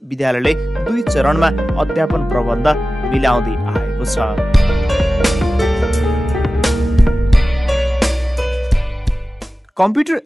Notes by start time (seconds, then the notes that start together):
0.45 G1 G3 D4 A#4
0.75 C5
0.86 A#4
1.07 A#1 D5
1.38 A#4
1.58 C5
1.69 G1
1.89 A#4
2.10 F1 G#3 F4 G5
2.31 G4
2.52 A#4
2.73 G#4
3.03 G4
3.14 F1
3.24 G#4
3.34 G#4
3.55 G#2
3.75 G1 G3 D4 A#4
4.07 C5
4.17 D2 A#4
4.27 G1
4.38 G1 D5
4.69 A#4
4.79 A#1
4.89 C5
5.00 G1
5.20 A#4
5.41 C2 C3 A#3 D#4 F4
5.61 G4
5.82 A#4
5.93 D2
6.03 G#4
6.19 C2
6.34 G4
6.45 C2
6.54 G#4
6.66 A#4
7.07 G1 A#4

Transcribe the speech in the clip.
विद्यालयले दुई चरणमा अध्यापन प्रबन्ध मिलाउँदै आएको छ। कम्प्युटर